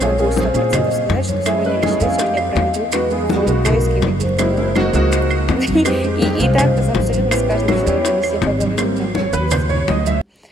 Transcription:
Already playing: A#1
0.00 C4 C#4 F4 G#4 C#5, high bongo, high conga, claves, maracas
0.18 C4 C#4 F4 G#4 A#4, high conga, maracas
0.36 C4 C#4 F4 G#4 C5, high bongo, high conga, maracas
0.54 A#2 C4 C#4 F4 G#4, high conga, maracas
0.73 D#5, high bongo, high conga, low conga, claves, maracas
0.91 high conga, maracas
1.09 F#2, high bongo, low bongo, high conga, maracas
1.28 C#5, high conga, maracas
1.46 A3 C#4 E4 G#4 E5, high bongo, high conga, claves, maracas
1.64 A3 C#4 E4 B4 D#5, high bongo, high conga, maracas
1.82 A3 C#4 E4 G#4, high bongo, high conga, claves, maracas
2.00 F2 A3 C#4 E4 G#4 F5, high bongo, high conga, maracas
2.19 A3 C4 D#4 G4, high bongo, high conga, maracas
2.37 high bongo, high conga, claves, maracas
2.55 E2, high bongo, low bongo, high conga, maracas
2.74 maracas
2.92 G#3 B3 D#4 F#4 B4, high bongo, high conga, claves, maracas
3.10 G#3 B3 D#4 G#4, high conga, maracas
3.29 G#3 B3 D#4 F#4, high bongo, high conga, maracas
3.46 B1 G#3 B3 D#4 F#4, high conga, maracas
3.65 A#4, high bongo, high conga, low conga, claves, maracas
3.84 high conga, maracas
4.02 F#1, high bongo, low bongo, high conga, maracas
4.20 C5, high conga, maracas
4.38 G#3 A#3 D#4 E4, high bongo, high conga, claves, maracas
4.56 G#3 A#3 D#4 E4, high bongo, high conga, maracas
4.75 G#3 A#3 D#4 F#4, high bongo, high conga, claves, maracas
4.93 C#2 G#3 A#3 D#4 F#4, high bongo, high conga, maracas
5.12 high bongo, high conga, maracas
5.31 high bongo, high conga, claves, maracas
5.48 F2, high bongo, low bongo, high conga, maracas
5.67 high conga, maracas
5.83 G#3 C4 D#4 G4 B4 C5, high bongo, high conga, claves, maracas
6.03 G#3 C4 D#4 G4 G#4, high conga, maracas
6.21 G#3 C4 D#4 G4, high bongo, high conga, maracas
6.39 C2 G#3 C4 D#4 F4 C5, high conga, maracas
6.58 high bongo, high conga, low conga, claves, maracas
6.77 high conga, maracas
6.94 A1 C5, high bongo, low bongo, high conga, maracas
7.13 high conga, maracas
7.31 B3 C#4 E4 G4 B4, high bongo, high conga, claves, maracas
7.50 B3 C#4 E4 G4 C#5, high bongo, high conga, maracas
7.68 B3 C#4 E4 F#4, high bongo, high conga, claves, maracas
7.86 E2 B3 C#4 E4 G4, high bongo, high conga, maracas
8.05 high bongo, high conga, maracas
8.23 high bongo, high conga, claves, maracas
8.41 G#1, high bongo, low bongo, high conga, maracas
8.60 high conga, maracas
8.78 G3 A#3 C4, high bongo, high conga, claves, maracas
8.96 high conga, maracas
9.15 C#5, high bongo, high conga, maracas
9.33 D#2 B4, high conga, maracas
9.51 C5, high bongo, high conga, low conga, claves, maracas
9.69 C#5, high conga, low conga, maracas
9.88 D2 D#5, high bongo, low bongo, high conga, maracas
10.06 E5, high conga, maracas

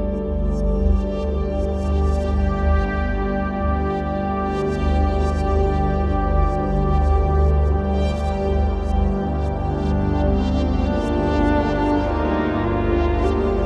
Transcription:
Already playing: G1 D2 G3 G4 A4 D5
0.98 G4
9.65 G2 D4
10.27 C4
10.50 A#3 F4
10.85 D4
12.05 D#4
12.64 F4
13.24 G4

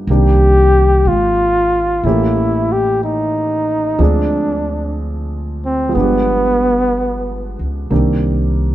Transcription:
0.07 C2 D#3 A#3 C4 D4 G4
0.11 G4
1.05 G#1 F4
2.03 A1 E3 A3 A#3 C#4 E4 G4
2.72 G4
3.04 D#4
3.99 D2 F3 G#3 C4 D4 G#4
4.03 D4
5.66 C4
5.89 F3 G#3
5.95 G1 B3 D4
6.00 G4
7.59 C#2
7.90 C2 D#3 A#3 C4 D4 G4

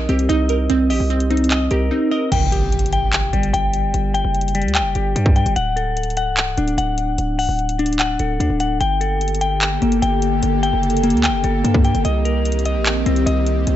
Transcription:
Already playing: C4 D#4 A#4 D#5
0.09 C2 C4 G4, closed hi-hat
0.19 closed hi-hat
0.29 C2 D#4 D#5, closed hi-hat
0.49 A#4, closed hi-hat
0.70 C2 C4, closed hi-hat
0.90 A#1 G4 D#5, open hi-hat
1.00 C2
1.10 C4, closed hi-hat
1.20 closed hi-hat
1.30 C4 D#4, closed hi-hat
1.37 closed hi-hat
1.44 closed hi-hat
1.51 D#5, clap, closed hi-hat
1.71 C2 G4 A#4, closed hi-hat
1.91 C4 D#4
2.11 A#4 D#5
2.32 G1 G5, closed hi-hat, crash, impact
2.52 G4, closed hi-hat
2.72 closed hi-hat
2.79 closed hi-hat
2.86 closed hi-hat
2.93 G5, closed hi-hat
3.13 clap, closed hi-hat
3.33 G1 G3, closed hi-hat
3.43 closed hi-hat
3.53 G1 G5, closed hi-hat
3.74 closed hi-hat
3.94 G1, closed hi-hat
4.14 G5, closed hi-hat
4.24 F#1
4.35 closed hi-hat
4.41 closed hi-hat
4.48 closed hi-hat
4.55 G3, closed hi-hat
4.62 D2, closed hi-hat
4.68 closed hi-hat
4.75 G5, clap, closed hi-hat
4.80 F#1
4.95 G1 G4, closed hi-hat
5.16 G2 G3, closed hi-hat
5.26 kick
5.36 G5, closed hi-hat
5.46 G1, closed hi-hat
5.56 D1 F#5, closed hi-hat
5.76 A4, closed hi-hat
5.97 closed hi-hat
6.03 closed hi-hat
6.10 closed hi-hat
6.17 F#5, closed hi-hat
6.27 C1
6.37 clap, closed hi-hat
6.58 D1 D4, closed hi-hat
6.68 closed hi-hat
6.78 D1 F#5, closed hi-hat
6.98 closed hi-hat
7.18 D1, closed hi-hat
7.39 C1 F#5, open hi-hat
7.49 D1
7.59 closed hi-hat
7.69 closed hi-hat
7.79 D4, closed hi-hat
7.86 closed hi-hat
7.93 closed hi-hat
7.99 F#5, clap, closed hi-hat
8.19 D1 A4, closed hi-hat
8.40 D2 D4, closed hi-hat
8.50 D1
8.60 F#5, closed hi-hat
8.81 G1 D3 A#3 G4 A4 G5, closed hi-hat
9.01 A4, closed hi-hat
9.21 closed hi-hat
9.28 closed hi-hat
9.35 closed hi-hat
9.41 G5, closed hi-hat
9.62 clap, closed hi-hat
9.82 G1 A#3, closed hi-hat
9.92 closed hi-hat
10.02 G1 G5, closed hi-hat
10.22 closed hi-hat
10.43 G1, closed hi-hat
10.63 G5, closed hi-hat
10.73 F#1
10.83 closed hi-hat
10.90 closed hi-hat
10.97 closed hi-hat
11.03 A#3, closed hi-hat
11.10 D2, closed hi-hat
11.17 closed hi-hat
11.24 G5, clap, closed hi-hat
11.29 F#1
11.44 G1 A4, closed hi-hat
11.64 G2 A#3, closed hi-hat
11.74 kick
11.85 G5, closed hi-hat
11.95 G1, closed hi-hat
12.05 C2 D#3 C4 G4 D#5, closed hi-hat
12.25 A#4, closed hi-hat
12.45 closed hi-hat
12.52 closed hi-hat
12.59 closed hi-hat
12.65 D#5, closed hi-hat
12.76 A#1
12.86 clap, closed hi-hat
13.06 C2 C4, closed hi-hat
13.16 closed hi-hat
13.26 C2 D#5, closed hi-hat
13.47 closed hi-hat
13.67 C2, closed hi-hat

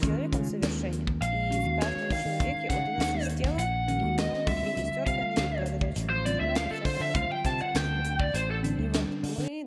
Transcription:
0.02 D#2 D#3 G#3 C#4 F4, kick, closed hi-hat
0.19 muted fretless electric bass stroke
0.33 C#3, kick, closed hi-hat
0.49 muted fretless electric bass stroke
0.62 D#2, snare, closed hi-hat
0.92 closed hi-hat
1.07 kick
1.21 A#1 F5, closed hi-hat
1.50 D#3 G#3 C#4 F#4, closed hi-hat
1.65 D#2
1.81 C#5, snare, closed hi-hat
1.96 muted fretless electric bass stroke, snare
2.10 D#3 F5, kick, open hi-hat
2.25 D#3
2.40 D#2 D#3 G#3 C#4 D#4, kick, closed hi-hat
2.70 C#3 F#5, kick, snare, closed hi-hat
2.84 muted fretless electric bass stroke
2.98 D#2, snare, closed hi-hat
3.29 closed hi-hat
3.44 kick, snare
3.57 A#1 F#5, closed hi-hat
3.88 D#3 G#3 C#4 F#4, closed hi-hat
4.03 D#2
4.18 D#5, snare, closed hi-hat
4.33 muted fretless electric bass stroke, snare
4.47 D2 D3 G3 C4 F4 E5, kick, open hi-hat
4.62 D3
4.77 D2, closed hi-hat
5.06 C3 F5, kick, closed hi-hat
5.22 muted fretless electric bass stroke
5.36 D2, snare, closed hi-hat
5.66 closed hi-hat
5.81 kick
5.96 A1, closed hi-hat
6.10 C5
6.25 D3 G3 C4 F4 D5, closed hi-hat
6.40 D2 E5
6.55 F5, snare, closed hi-hat
6.71 A4
6.85 D3 C5, kick, open hi-hat
7.00 D3 E5
7.14 D2 D3 G3 C4 F4 F5, kick, closed hi-hat
7.29 G5, muted fretless electric bass stroke
7.44 C3 A5, kick, snare, closed hi-hat
7.61 F#5, muted fretless electric bass stroke
7.75 D2 G5, snare, closed hi-hat
8.04 closed hi-hat
8.20 D5, kick
8.34 A1 C5, closed hi-hat
8.51 A4
8.63 D3 G3 C4 D4, closed hi-hat
8.78 D2
8.93 snare, closed hi-hat
9.09 muted fretless electric bass stroke
9.23 D3, open hi-hat
9.38 D3, snare

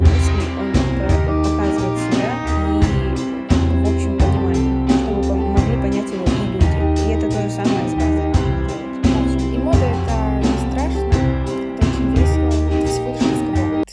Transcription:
0.04 C2 C3 E3 G3 C4 E4 G4 C5, kick, crash
0.23 D#4
0.39 G3 C4 E4 G4 C5, closed hi-hat
0.59 A#4
0.73 C2 C3 E3 G3 C4 E4 C5, kick, snare, closed hi-hat
1.06 D#2 D#3 A#3 D#4 G4, kick, closed hi-hat
1.10 A#4
1.26 D#4 G4 A#4
1.44 closed hi-hat
1.61 D#4 G4 A#4, snare
1.77 A#1 A#3 D#4 G4 A#4, closed hi-hat
1.96 F4, snare
2.11 D#3 A#3 D#4 G4 A#4, snare, closed hi-hat
2.45 D#2 D#3 A#3 D#4 G4, closed hi-hat
2.63 D#4 G4 A#4
2.81 C2 C3 E3 G3 C4 E4 G4 C5, kick, closed hi-hat
3.14 G3 C4 E4 C5, closed hi-hat
3.49 E2 C3 E3 G3 C4 E4 C5, kick, snare, closed hi-hat
3.83 G3 C4 E4 C5, closed hi-hat
4.01 G3 C4 E4 C5
4.19 F2 F3 G3 A3 C4 G4 A4, kick, closed hi-hat
4.35 C4 G4 A4
4.53 C2 G3 C4 G4 A4, closed hi-hat
4.87 F3 G3 C4 G4 A4, snare, closed hi-hat
5.22 D2, closed hi-hat
5.38 C4 G4 A4
5.56 C2 C3 E3 G3 C4 E4 G4 C5, kick, closed hi-hat
5.91 G3 C4 E4 C5, closed hi-hat
6.10 snare
6.26 A#1 C3 E3 G3 C4 E4 C5, kick, snare, closed hi-hat
6.59 D#2 D#3 G3 A#3 D#4 G4 A#4, kick, closed hi-hat
6.77 D#4 G4 A#4
6.96 closed hi-hat
7.13 D#4 G4 A#4
7.29 A#1 G3 D#4 G4, closed hi-hat
7.33 A#4
7.64 D#3 G3 D#4 G4 A#4, snare, closed hi-hat
7.98 D#2 D#3 A#3 D#4 G4, closed hi-hat
8.16 D#4 G4 A#4
8.34 C2 C3 E3 G3 C4 E4 G4 C5, kick, closed hi-hat
8.68 G3 C4 E4 C5, closed hi-hat
9.03 C2 C3 E3 G3 C4 E4 C5, kick, snare, closed hi-hat
9.38 G3 C4 E4 C5, closed hi-hat
9.55 G3 C4 E4 C5
9.71 F2 F3 G3 A3 C4 G4 A4, kick, closed hi-hat
9.89 C4 G4 A4, snare
10.06 C2 G3 C4 G4 A4, closed hi-hat
10.41 F3 G3 C4 G4 A4, snare, closed hi-hat
10.76 C#2, closed hi-hat
10.93 C4 G4 A4
11.12 C2 C3 E3 G3 C4 E4 G4 C5, kick, closed hi-hat
11.46 G3 C4 E4 C5, closed hi-hat
11.81 C2 C3 E3 G3 C4 E4 C5, kick, snare, closed hi-hat
12.14 D#2 D#3 A#3 D#4 G4 A#4, kick, closed hi-hat
12.32 D#4 G4 A#4
12.51 closed hi-hat
12.66 D#4 G4 A#4, snare
12.84 A#1 A#3 D#4 G4 A#4, closed hi-hat
13.20 D#3 A#3 D#4 G4 A#4, snare, closed hi-hat
13.53 G2 D#3 A#3 D#4 G4, closed hi-hat
13.72 D#4 G4 A#4

